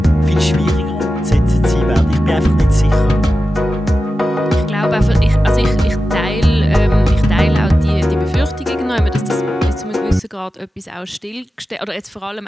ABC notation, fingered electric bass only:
X:1
M:4/4
L:1/16
Q:"Swing 16ths" 1/4=94
K:Ebm
V:1 name="Fingered electric bass" clef=bass
E,,8 B,,,4 E,,3 E,, | A,,,8 z6 z C,, | A,,,8 E,,2 A,,, A,,,3 E,,2 | E,,8 z6 z G,, |]